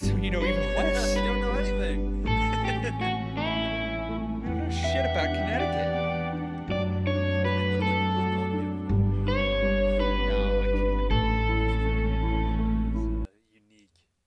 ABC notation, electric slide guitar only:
X:1
M:6/8
L:1/8
Q:3/8=54
K:Glyd
V:1 name="Electric slide guitar"
z c2 B2 z | A G F E2 z | z e2 d2 z | d c B A2 z |
z c2 B3 | A4 z2 |]